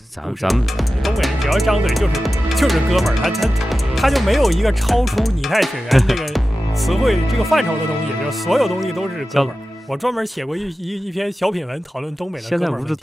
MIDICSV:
0, 0, Header, 1, 6, 480
1, 0, Start_track
1, 0, Key_signature, 0, "minor"
1, 0, Tempo, 365854
1, 656, Time_signature, 4, 2, 24, 8
1, 14924, End_track
2, 0, Start_track
2, 0, Title_t, "Synth texture"
2, 0, Program_c, 0, 99
2, 653, Note_on_c, 0, 69, 88
2, 6426, Note_off_c, 0, 69, 0
2, 14924, End_track
3, 0, Start_track
3, 0, Title_t, "Cello section"
3, 0, Program_c, 1, 48
3, 658, Note_on_c, 1, 45, 71
3, 1058, Note_on_c, 1, 57, 86
3, 1372, Note_on_c, 1, 64, 91
3, 1541, Note_on_c, 1, 76, 83
3, 6414, Note_off_c, 1, 76, 0
3, 6416, Note_off_c, 1, 57, 0
3, 6416, Note_off_c, 1, 64, 0
3, 6417, Note_off_c, 1, 45, 0
3, 8336, Note_on_c, 1, 45, 77
3, 8417, Note_on_c, 1, 57, 75
3, 8498, Note_on_c, 1, 64, 81
3, 8564, Note_on_c, 1, 76, 80
3, 12564, Note_off_c, 1, 45, 0
3, 12645, Note_off_c, 1, 57, 0
3, 12726, Note_off_c, 1, 64, 0
3, 12792, Note_off_c, 1, 76, 0
3, 14924, End_track
4, 0, Start_track
4, 0, Title_t, "Detuned saw bass"
4, 0, Program_c, 2, 39
4, 658, Note_on_c, 2, 33, 94
4, 1121, Note_off_c, 2, 33, 0
4, 1136, Note_on_c, 2, 36, 98
4, 1840, Note_off_c, 2, 36, 0
4, 1856, Note_on_c, 2, 33, 100
4, 2800, Note_off_c, 2, 33, 0
4, 3055, Note_on_c, 2, 36, 99
4, 3760, Note_off_c, 2, 36, 0
4, 3774, Note_on_c, 2, 34, 101
4, 4239, Note_off_c, 2, 34, 0
4, 4496, Note_on_c, 2, 33, 97
4, 4960, Note_off_c, 2, 33, 0
4, 4972, Note_on_c, 2, 36, 98
4, 5678, Note_off_c, 2, 36, 0
4, 5693, Note_on_c, 2, 33, 102
4, 6399, Note_off_c, 2, 33, 0
4, 8336, Note_on_c, 2, 33, 97
4, 9724, Note_off_c, 2, 33, 0
4, 14924, End_track
5, 0, Start_track
5, 0, Title_t, "Struck metal"
5, 897, Note_on_c, 9, 77, 57
5, 1028, Note_off_c, 9, 77, 0
5, 1379, Note_on_c, 9, 77, 86
5, 1510, Note_off_c, 9, 77, 0
5, 1858, Note_on_c, 9, 77, 55
5, 1990, Note_off_c, 9, 77, 0
5, 2818, Note_on_c, 9, 77, 54
5, 2949, Note_off_c, 9, 77, 0
5, 3297, Note_on_c, 9, 77, 83
5, 3429, Note_off_c, 9, 77, 0
5, 4156, Note_on_c, 9, 77, 54
5, 4254, Note_off_c, 9, 77, 0
5, 4254, Note_on_c, 9, 77, 54
5, 4385, Note_off_c, 9, 77, 0
5, 4733, Note_on_c, 9, 77, 52
5, 4864, Note_off_c, 9, 77, 0
5, 5215, Note_on_c, 9, 77, 79
5, 5346, Note_off_c, 9, 77, 0
5, 5693, Note_on_c, 9, 77, 52
5, 5824, Note_off_c, 9, 77, 0
5, 6655, Note_on_c, 9, 77, 53
5, 6786, Note_off_c, 9, 77, 0
5, 7136, Note_on_c, 9, 77, 77
5, 7267, Note_off_c, 9, 77, 0
5, 7995, Note_on_c, 9, 77, 51
5, 8096, Note_off_c, 9, 77, 0
5, 8096, Note_on_c, 9, 77, 49
5, 8227, Note_off_c, 9, 77, 0
5, 14924, End_track
6, 0, Start_track
6, 0, Title_t, "Drums"
6, 657, Note_on_c, 9, 42, 84
6, 658, Note_on_c, 9, 36, 118
6, 789, Note_off_c, 9, 36, 0
6, 789, Note_off_c, 9, 42, 0
6, 897, Note_on_c, 9, 46, 68
6, 1028, Note_off_c, 9, 46, 0
6, 1038, Note_on_c, 9, 36, 107
6, 1138, Note_on_c, 9, 42, 67
6, 1169, Note_off_c, 9, 36, 0
6, 1269, Note_off_c, 9, 42, 0
6, 1377, Note_on_c, 9, 36, 59
6, 1509, Note_off_c, 9, 36, 0
6, 1520, Note_on_c, 9, 46, 36
6, 1618, Note_on_c, 9, 38, 118
6, 1618, Note_on_c, 9, 42, 81
6, 1651, Note_off_c, 9, 46, 0
6, 1750, Note_off_c, 9, 38, 0
6, 1750, Note_off_c, 9, 42, 0
6, 1997, Note_on_c, 9, 46, 66
6, 2096, Note_on_c, 9, 42, 74
6, 2128, Note_off_c, 9, 46, 0
6, 2228, Note_off_c, 9, 42, 0
6, 2477, Note_on_c, 9, 42, 39
6, 2575, Note_off_c, 9, 42, 0
6, 2575, Note_on_c, 9, 42, 83
6, 2577, Note_on_c, 9, 36, 120
6, 2707, Note_off_c, 9, 42, 0
6, 2708, Note_off_c, 9, 36, 0
6, 2818, Note_on_c, 9, 46, 66
6, 2949, Note_off_c, 9, 46, 0
6, 2956, Note_on_c, 9, 36, 108
6, 3058, Note_on_c, 9, 42, 69
6, 3087, Note_off_c, 9, 36, 0
6, 3189, Note_off_c, 9, 42, 0
6, 3438, Note_on_c, 9, 46, 36
6, 3536, Note_on_c, 9, 38, 119
6, 3536, Note_on_c, 9, 42, 85
6, 3569, Note_off_c, 9, 46, 0
6, 3668, Note_off_c, 9, 38, 0
6, 3668, Note_off_c, 9, 42, 0
6, 3915, Note_on_c, 9, 46, 63
6, 3916, Note_on_c, 9, 36, 115
6, 4015, Note_on_c, 9, 42, 73
6, 4047, Note_off_c, 9, 36, 0
6, 4047, Note_off_c, 9, 46, 0
6, 4147, Note_off_c, 9, 42, 0
6, 4394, Note_on_c, 9, 42, 41
6, 4493, Note_off_c, 9, 42, 0
6, 4493, Note_on_c, 9, 42, 81
6, 4495, Note_on_c, 9, 36, 124
6, 4624, Note_off_c, 9, 42, 0
6, 4626, Note_off_c, 9, 36, 0
6, 4875, Note_on_c, 9, 36, 111
6, 4974, Note_on_c, 9, 42, 67
6, 5006, Note_off_c, 9, 36, 0
6, 5105, Note_off_c, 9, 42, 0
6, 5215, Note_on_c, 9, 36, 65
6, 5347, Note_off_c, 9, 36, 0
6, 5356, Note_on_c, 9, 46, 33
6, 5374, Note_off_c, 9, 46, 0
6, 5374, Note_on_c, 9, 46, 27
6, 5420, Note_off_c, 9, 46, 0
6, 5420, Note_on_c, 9, 46, 22
6, 5452, Note_off_c, 9, 46, 0
6, 5452, Note_on_c, 9, 38, 125
6, 5452, Note_on_c, 9, 42, 79
6, 5452, Note_on_c, 9, 46, 18
6, 5532, Note_off_c, 9, 46, 0
6, 5532, Note_on_c, 9, 46, 12
6, 5583, Note_off_c, 9, 38, 0
6, 5583, Note_off_c, 9, 42, 0
6, 5664, Note_off_c, 9, 46, 0
6, 5834, Note_on_c, 9, 46, 63
6, 5934, Note_on_c, 9, 42, 70
6, 5965, Note_off_c, 9, 46, 0
6, 6065, Note_off_c, 9, 42, 0
6, 6315, Note_on_c, 9, 42, 40
6, 6413, Note_off_c, 9, 42, 0
6, 6413, Note_on_c, 9, 42, 80
6, 6415, Note_on_c, 9, 36, 124
6, 6544, Note_off_c, 9, 42, 0
6, 6546, Note_off_c, 9, 36, 0
6, 6655, Note_on_c, 9, 46, 65
6, 6786, Note_off_c, 9, 46, 0
6, 6796, Note_on_c, 9, 36, 111
6, 6896, Note_on_c, 9, 42, 64
6, 6927, Note_off_c, 9, 36, 0
6, 7027, Note_off_c, 9, 42, 0
6, 7278, Note_on_c, 9, 46, 36
6, 7377, Note_on_c, 9, 38, 123
6, 7409, Note_off_c, 9, 46, 0
6, 7508, Note_off_c, 9, 38, 0
6, 7756, Note_on_c, 9, 36, 117
6, 7756, Note_on_c, 9, 46, 64
6, 7856, Note_on_c, 9, 42, 68
6, 7887, Note_off_c, 9, 36, 0
6, 7888, Note_off_c, 9, 46, 0
6, 7987, Note_off_c, 9, 42, 0
6, 8236, Note_on_c, 9, 42, 38
6, 8336, Note_on_c, 9, 36, 115
6, 8368, Note_off_c, 9, 42, 0
6, 8467, Note_off_c, 9, 36, 0
6, 14924, End_track
0, 0, End_of_file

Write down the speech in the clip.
咱们东北人只要一张嘴就是就是哥们儿， 他他他他就没有一个超出拟态血缘这个词汇这个范畴的东西，就所有东西都是哥们儿。我专门写过一一一篇小品文讨论东北的现在不是哥们儿问题。